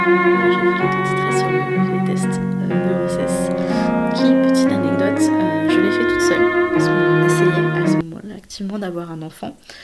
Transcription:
Already playing: F#2 F3 F#3 A#3 F4
0.33 A#3
0.80 C#3 F#4
1.28 A#3
1.75 F#3
2.23 A#3
2.70 F2
3.19 F#3 C4
3.70 G#3 A#3
4.18 C4
4.66 G#2 C#4
5.16 D#4
5.68 B3 F4
6.21 D#4
6.74 D#2 F4
7.29 A#3
7.84 F#3 D#4

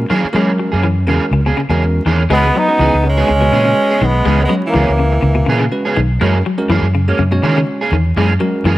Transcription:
0.10 D#3 E3 F#3 A#3 C#4 G#4
0.24 muted fingered electric bass stroke
0.33 E3 F#3 G#3 A#3 C#4 F#4 G#4 A#4
0.59 F#3
0.72 F#2 A#3 C#4 G#4
0.83 E3
1.07 E2 C#3 E3 G#3 A#3 C#4 F#4 G#4 A#4
1.31 C#2 C#3
1.46 B2 A#3 C#4 G#4
1.57 C#3
1.70 E2 C#3 G#3 A#3 C#4 F#4 G#4 A#4
2.06 E2 D#3 E3 A#3 C#4 G#4
2.30 C#2 E3 G#3 B3 C#4 F#4 G#4 B4
2.34 G#3
2.55 F#3 B3 D#4
2.68 G#3 C#4 F#4 B4
2.79 C#2 E3 B3 G#4
2.94 C#2
3.04 C#3 C#4
3.09 G#3
3.17 G#3 B3 C#4 F#4 G#4 B4
3.28 C#2 C#3
3.41 B2 G#3 C#4 F#4 B4
3.52 A#2 C#3 E3 B3 C#4 G#4
3.65 C#3
3.90 B3 G#4
4.01 B1 D#3 B3
4.07 G#3
4.25 C#2 E3 G#3 B3 C#4 G#4
4.43 G#3 B3
4.49 F#3 G#3 C#4 F#4 C#5
4.66 E3 A#3
4.74 C#2 E3 B3 C#4 G#4
4.89 C#2
4.99 C#3
5.12 muted clean electric guitar stroke
5.22 C#2 C#3
5.35 B2
5.46 A#2 C#3 E3 B3 C#4 G#4
5.60 C#3
5.72 G#3 C#4 F#4 B4
5.85 B3 C#4 G#4
5.97 B1 D#3
6.21 F#2 E3 G#3 A#3 C#4 F#4 G#4 A#4
6.46 F#3
6.58 G#3 C#4 F#4 A#4
6.69 F#2 E3 A#3 C#4 G#4
6.82 F#2
6.95 C#3
7.08 G#3 A#3 C#4 F#4 G#4
7.19 F#2 C#3
7.32 B2 G#3 C#4 F#4 C#5
7.43 C#3 D#3 E3 A#3 C#4 G#4
7.57 C#3
7.81 A#3 C#4 G#4
7.92 E2 D#3
8.16 F#2 E3 G#3 A#3 C#4 G#4
8.40 F#3 G#3 C#4 F#4 A#4
8.64 F#2 E3 A#3 C#4 G#4

